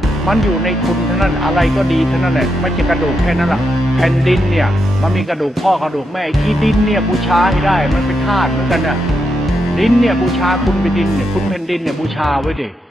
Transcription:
<<
  \new Staff \with { instrumentName = "Distorted electric guitar" } { \clef bass \time 4/4 \key d \minor \tempo 4 = 76 <d, d>8 <a, a>8 <bes, bes>8 <d, d>8 <c c'>4 <f, f>8 <d, d>8 | <f, f>8 <c c'>4 <g, g>4 r4. | <d, d>8 <a, a>8 <bes, bes>8 <d, d>8 <c c'>4 <f, f>8 <d, d>8 | <f, f>8 <c c'>4 <g, g>4 r4. | }
  \new Staff \with { instrumentName = "Distorted electric guitar" } { \clef bass \time 4/4 \key d \minor <d, d>8 <a, a>8 <bes, bes>8 <d, d>8 <c c'>4 <f, f>8 <d, d>8 | <f, f>8 <c c'>4 <g, g>4 r4. | <d, d>8 <a, a>8 <bes, bes>8 <d, d>8 <c c'>4 <f, f>8 <d, d>8 | <f, f>8 <c c'>4 <g, g>4 r4. | }
  \new Staff \with { instrumentName = "Fingered electric bass" } { \clef bass \time 4/4 \key d \minor d,,8 a,,8 bes,,8 d,,8 c,4 f,,8 d,,8 | f,,8 c,4 g,,4 r4. | d,,8 a,,8 bes,,8 d,,8 c,4 f,,8 d,,8 | f,,8 c,4 g,,4 r4. | }
  \new DrumStaff \with { instrumentName = "Drums" } \drummode { \time 4/4 <hho bd>8 bd8 <hho sn>8 bd8 <hho bd>4 <hho sn>8 bd8 | <hho bd>4 <hho sn>16 sn16 bd8 hho4 <hho sn>4 | <hho bd>8 bd8 <hho sn>16 sn16 bd8 <hho bd>4 <hho sn>8 bd8 | <hho bd>4 <hho sn>16 sn16 bd8 hho4 sn16 tommh16 toml16 tomfh16 | }
>>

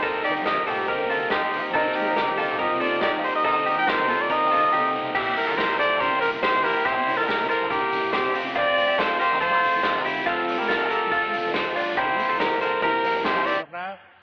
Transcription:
<<
  \new Staff \with { instrumentName = "Trumpet" } { \time 4/4 \key c \mixolydian \tempo 4 = 141 bes'8 d''8 ees''8 g'8 bes'4 c''8. r16 | r4 g'4 ees''8 d''8 d''8 c''16 ees''16 | ees''8. g''16 c''8. d''16 ees''4. r8 | g'8 bes'8 c''8 d''8 c''8 bes'8 c''8 bes'8 |
c''8. bes'8. bes'8 g'4 g'8. r16 | d''4 c''8 c''8 c''4~ c''16 r8. | a'8. bes'8. a'4. r4 | c''4 bes'8 bes'8 bes'4 c''8 d''8 | }
  \new Staff \with { instrumentName = "Clean electric guitar" } { \time 4/4 \key c \mixolydian <ees' a'>8 <ees' g'>8 <g' bes'>8 <f' a'>8 <g' bes'>8 <f' a'>8 <ees' g'>4 | <ees' a'>8 <ees' g'>8 <g' bes'>8 <f' a'>8 <g' bes'>8 <f' a'>8 <ees' g'>4 | <ees' a'>8 <ees' g'>8 <g' bes'>8 <f' a'>8 <g' bes'>8 <f' a'>8 <ees' g'>4 | <e' g'>8. <f' a'>16 <g' bes'>8 <a' c''>8 <g' bes'>4 <g' c''>8 <e' g'>8 |
<e' g'>8. <f' a'>16 <g' bes'>8 <a' c''>8 <g' bes'>4 <g' c''>8 <c' g'>8 | <c' f'>8. <e' g'>16 <f' a'>8 <g' bes'>8 <f' a'>4 <a' c''>8 <e' g'>8 | <c' f'>8. <e' g'>16 <f' a'>8 <g' bes'>8 <f' a'>4 <a' c''>8 <d' f'>8 | <e' g'>8. <f' a'>16 <g' bes'>8 <a' c''>8 <g' bes'>4 <g' c''>8 <e' g'>8 | }
  \new Staff \with { instrumentName = "Upright piano" } { \time 4/4 \key c \mixolydian <c' ees' c''>4 <c' ees' bes'>8 <c' ees' g'>8 <c' ees' c''>4 <c' ees' bes'>4 | <c' ees' bes'>4 <c' ees' bes'>8 <c' ees' bes'>8 <c' ees' f'>4 <c' ees' bes'>4 | <c' ees' bes'>4 <c' ees' bes'>8 <c' ees' bes'>8 <c' ees' bes'>4 <c' ees' a'>4 | r1 |
r1 | r1 | r1 | <c' e' bes'>4 <c' e' c''>4 <c' e' a''>4 <c' e' g'>4 | }
  \new Staff \with { instrumentName = "Overdriven electric guitar" } { \time 4/4 \key c \mixolydian <c g bes ees'>8 <g bes ees'>8 <c g bes ees'>8 <g bes ees'>8 <c g bes ees'>8 <g bes ees'>8 <c g bes ees'>8 <g bes ees'>8 | <c g bes ees'>8 <g bes ees'>8 <c g bes ees'>8 <g bes ees'>8 <c g bes ees'>8 <g bes ees'>8 <c g bes ees'>8 <g bes ees'>8 | <c g bes ees'>8 <g bes ees'>8 <c g bes ees'>8 <g bes ees'>8 <c g bes ees'>8 <g bes ees'>8 <c g bes ees'>8 <g bes ees'>8 | <c g bes e'>8 <g bes e'>8 <c g bes e'>8 <g bes e'>8 <c g bes e'>8 <g bes e'>8 <c g bes e'>8 <g bes e'>8 |
<c g bes e'>8 <g bes e'>8 <c g bes e'>8 <g bes e'>8 <c g bes e'>8 <g bes e'>8 <c g bes e'>8 <f a c' f'>8 | <f, c f a c' f'>8 <f a c' f'>8 <f a c' f'>8 <f a c' f'>8 <f, c f a c' f'>8 <f a c' f'>8 <f a c' f'>8 <f a c' f'>8 | <f, c f a c' f'>8 <f a c' f'>8 <f a c' f'>8 <f a c' f'>8 <f, c f a c' f'>8 <f a c' f'>8 <f a c' f'>8 <f a c' f'>8 | <c g bes e'>8 <g bes e'>8 <c g bes e'>8 <g bes e'>8 <c g bes e'>8 <g bes e'>8 <c g bes e'>8 <g bes e'>8 | }
  \new Staff \with { instrumentName = "Picked electric bass" } { \clef bass \time 4/4 \key c \mixolydian c,8 r16 c,16 c,8 c,8 c,8 c8 c,8 bes,,8 | c,8 r16 c,16 c,8 c,8 c,8 c8 c,8 bes,,8 | c,8 r16 c,16 c,8 c,8 c,8 c8 r4 | c,8 r16 c,16 r8 c,8 c,8 g,,8 bes,,8 bes,,8 |
c,8 r16 c,16 c,8 c,8 c,8 g,,8 bes,,8 f,,8~ | f,,8 r16 f,,16 f,,8 f,,8 f,,8 f,,8 e,,8 g,,8 | f,,8 r16 f,,16 f,,8 f,,8 f,,8 e,,8 f,,8 bes,,8 | c,8 r16 c,16 c,8 c,8 c,8 g,,8 bes,,8 bes,,8 | }
  \new DrumStaff \with { instrumentName = "Drums" } \drummode { \time 4/4 <hh bd>8 hho8 <hh bd sn>8 hho8 <hh bd>8 hho8 <hh bd sn>8 hho8 | <hh bd>8 hho8 <hh bd sn>8 hho8 <hh bd>8 hho8 <hh bd sn>8 hho8 | <hh bd>8 hho8 <hh bd sn>8 hho8 <hh bd>8 hho8 r4 | <cymc bd>8 <hho hhp>8 <hho hhp bd sn>8 <hho hhp>8 <hho hhp bd>8 <hho hhp>8 <hho hhp bd sn>8 <hho hhp>8 |
<hho hhp bd>8 <hho hhp>8 <hho hhp bd sn>8 <hho hhp>8 <hho hhp bd>8 <hho hhp>8 <hho hhp bd sn>8 <hho hhp>8 | <hho hhp bd>8 <hho hhp>8 <hho hhp bd sn>8 <hho hhp>8 <hho hhp bd>8 <hho hhp>8 <hho hhp bd sn>8 <hho hhp>8 | <hho hhp bd>8 <hho hhp>8 <hho hhp bd sn>8 <hho hhp>8 <hho hhp bd>8 <hho hhp>8 <hho hhp bd sn>8 <hho hhp>8 | <hho hhp bd>8 <hho hhp>8 <hho hhp bd sn>8 <hho hhp>8 <hho hhp bd>8 <hho hhp>8 <hho hhp bd sn>8 <hho hhp>8 | }
>>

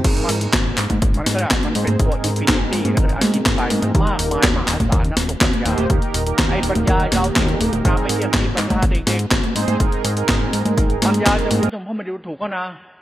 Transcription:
<<
  \new Staff \with { instrumentName = "Analog polysynth" } { \time 4/4 \key aes \major \tempo 4 = 123 <aes, c' ees' aes' bes'>8. <aes, c' ees' aes' bes'>16 r2 r8 <aes, c' ees' aes' c''>8 | <aes, c' ees' aes' bes'>8. <aes, c' ees' aes' bes'>2~ <aes, c' ees' aes' bes'>8. <c' ees' aes' bes'>8 | <ees bes ees' g' bes'>8. <ees bes ees' g' bes'>16 r2 r8 <ees bes ees' g' c''>8 | <ees bes ees' g' bes'>8. <ees bes ees' g' bes'>2~ <ees bes ees' g' bes'>8. <aes, bes ees' g' bes'>8 |
<aes, c' ees' aes' bes'>8. <aes, c' ees' aes' bes'>16 r2 r8 <aes, c' ees' aes' c''>8 | <aes, c' ees' aes' bes'>8. <aes, c' ees' aes' bes'>2~ <aes, c' ees' aes' bes'>8. <c' ees' aes' bes'>8 | }
  \new Staff \with { instrumentName = "Analog synth bass" } { \clef bass \time 4/4 \key aes \major aes,,16 r16 aes,8 aes,,8 aes,16 aes,16 aes,,8 aes,8 aes,,16 r16 aes,16 aes,16 | aes,,16 r16 aes,8 aes,,8 aes,16 aes,16 aes,,8 aes,8 aes,,16 r16 aes,16 aes,16 | ees,16 r16 ees,,8 ees,8 ees,,16 ees,,16 ees,8 ees,,8 ees,16 r16 ees,,16 ees,,16 | ees,16 r16 ees,,8 ees,8 ees,,16 ees,,16 ees,8 ees,,8 ees,8 ees,,16 ees,,16 |
aes,,16 r16 aes,8 aes,,8 aes,16 aes,16 aes,,8 aes,8 aes,,16 r16 aes,16 aes,16 | aes,,16 r16 aes,8 aes,,8 aes,16 aes,16 aes,,8 aes,8 aes,,16 r16 aes,16 aes,16 | }
  \new DrumStaff \with { instrumentName = "Drums" } \drummode { \time 4/4 <cymc hh bd>16 hh16 hho16 hh16 <hc hh bd sn>8 <hc hho>16 <cgho hh bd>16 <hh bd>16 hh16 <hho sn>16 hh16 <hc hh bd sn>16 <cgho hh>16 hho16 <cgho hh>16 | <hh bd>16 hh16 hho16 hh16 <hc hh bd sn>8 hho16 <cgho hh>16 <hh bd>16 hh16 <cgho hho sn>16 hh16 <hc hh bd sn>16 hh16 <cgho hho>16 <cgho hh>16 | <hh bd>16 hh16 hho16 hh16 <hc hh bd sn>8 <hc hho>16 <cgho hh bd>16 <hh bd>16 hh16 <hho sn>16 hh16 <hc hh bd sn>16 <cgho hh>16 hho16 <cgho hh>16 | <hh bd>16 hh16 hho16 hh16 <hc hh bd sn>8 hho16 <cgho hh>16 <hh bd>16 hh16 <cgho hho sn>16 hh16 <hc hh bd sn>16 hh16 <cgho hho>16 <cgho hh>16 |
<hh bd>16 hh16 hho16 hh16 <hc hh bd sn>8 <hc hho>16 <cgho hh bd>16 <hh bd>16 hh16 <hho sn>16 hh16 <hc hh bd sn>16 <cgho hh>16 hho16 <cgho hh>16 | <hh bd>16 hh16 hho16 hh16 <hc hh bd sn>8 hho16 <cgho hh>16 <hh bd>16 hh16 <cgho hho sn>16 hh16 <hc hh bd sn>16 hh16 <cgho hho>16 <cgho hh>16 | }
>>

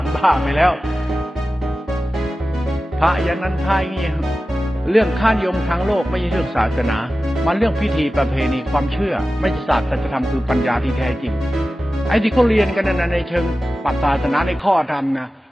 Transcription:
<<
  \new Staff \with { instrumentName = "Supersaw synth" } { \time 4/4 \key cis \minor \tempo 4 = 115 <dis' dis''>8 <cis' cis''>8 r8 <dis' dis''>8. r16 <dis' dis''>16 r8. <cis' cis''>16 r16 | <gis gis'>8 r16 <b b'>16 <cis' cis''>16 r8 <cis' cis''>16 <e' e''>16 r8 <cis' cis''>16 <cis' cis''>16 r16 <cis' cis''>16 r16 | <dis' dis''>8 <cis' cis''>8 r8 <b b'>8 r8 <cis' cis''>8 <b b'>8. r16 | <gis gis'>8 r16 <b b'>16 <cis' cis''>16 r8 <cis' cis''>16 <e' e''>16 r8 <cis' cis''>16 <cis' cis''>16 r16 <cis' cis''>16 r16 |
<dis' dis''>8 <cis' cis''>8 r8 <dis' dis''>8. r16 <dis' dis''>16 r8. <cis' cis''>16 r16 | <gis gis'>8 r16 <b b'>16 <cis' cis''>16 r8 <cis' cis''>16 <e' e''>16 r8 <cis' cis''>16 <cis' cis''>16 r16 <cis' cis''>16 r16 | <e' e''>8 <cis' cis''>8 r8 <b b'>8 r8 <cis' cis''>8 <b b'>8. r16 | }
  \new Staff \with { instrumentName = "Grand piano" } { \time 4/4 \key cis \minor <dis gis b dis'>8 <dis gis b dis'>8 <dis gis b dis'>8 <dis gis b dis'>8 <dis gis b dis'>8 <dis gis b dis'>8 <dis gis b dis'>8 <dis gis b dis'>8 | <e gis cis' e'>8 <e gis cis' e'>8 <e gis cis' e'>8 <e gis cis' fis'>8 <e gis cis' e'>8 <e gis cis' fis'>8 <e gis cis' e'>8 <e gis cis' e'>8 | <fis a b dis'>8 <fis a b dis'>8 <fis a b cis'>8 <fis a b dis'>8 <fis a b dis'>8 <fis a b dis'>8 <fis a b dis'>8 <fis a b dis'>8 | <e gis cis' e'>8 <e gis cis' e'>8 <e gis cis' e'>8 <e gis cis' e'>8 <e gis cis' e'>8 <e gis cis' e'>8 <e gis cis' e'>8 <e gis cis' fis'>8 |
<dis gis b dis'>8 <dis gis b cis'>8 <dis gis b dis'>8 <dis gis b dis'>8 <dis gis b dis'>8 <dis gis b cis'>8 <dis gis b cis'>8 <dis gis b dis'>8 | <e gis cis' e'>8 <e gis cis' dis'>8 <e gis cis' e'>8 <e gis cis' e'>8 <e gis cis' dis'>8 <e gis cis' dis'>8 <e gis cis' e'>8 <e gis cis' e'>8 | <fis a b e'>8 <fis a b e'>8 <fis a b e'>8 <fis a b e'>8 <fis a b e'>8 <fis a b e'>8 <fis a b e'>8 <fis a b e'>8 | }
  \new Staff \with { instrumentName = "Sub bass" } { \clef bass \time 4/4 \key cis \minor cis,8 b,,4 b,,4 b,,4 b,,8~ | b,,8 cis,4 cis,4 cis,4 cis,8~ | cis,8 b,,4 b,,4 b,,4 b,,8~ | b,,8 cis,4 cis,4 cis,4 cis,8~ |
cis,8 b,,4 b,,4 b,,4 b,,8~ | b,,8 cis,4 cis,4 cis,4 cis,8~ | cis,8 b,,4 b,,4 b,,4 b,,8 | }
>>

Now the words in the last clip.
บ้าไปแล้วพระอย่างนั้นพระอย่างนี้เรื่องข้านยมทางโลกไม่ใช่เรื่องศาสนามันเรื่องพิธีประเพณีความเชื่อ ไม่ใช่ศาสตร์จะทำคือปัญญาที่แท้จริงไอ้ที่เขาเรียนกันนะในเชิงปัจศาสนาในข้อธรรมนะ